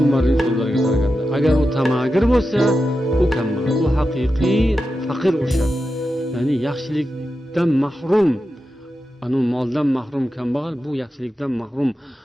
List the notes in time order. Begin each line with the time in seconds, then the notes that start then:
Already playing: C3 C4 E4 B4
0.20 kick
0.40 cross-stick
0.73 C3 C4 E4
0.78 A4
0.84 B4
0.94 kick
1.46 C3 C4 E4, kick
1.51 D5
1.85 cross-stick
2.22 kick
2.56 C3 C4 E4
2.61 A4
2.67 B4
3.13 kick
3.32 cross-stick
3.66 C3 C4 D#4
3.71 B4
3.76 E4
3.86 kick
4.23 kick
4.39 C3 C4 E4
4.44 B4
4.59 kick
4.78 cross-stick
5.41 C3
5.48 C4, kick, crash
5.54 E4
5.61 B4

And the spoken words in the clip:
umarning so'zlariga qaraganda agar u tamagir bo'lsa u kambag'al u haqiqiy faqir o'sha. Ya'ni yaxshilikdan mahrum anu moldan mahrum kambag'al bu yaxshilikdan mahrum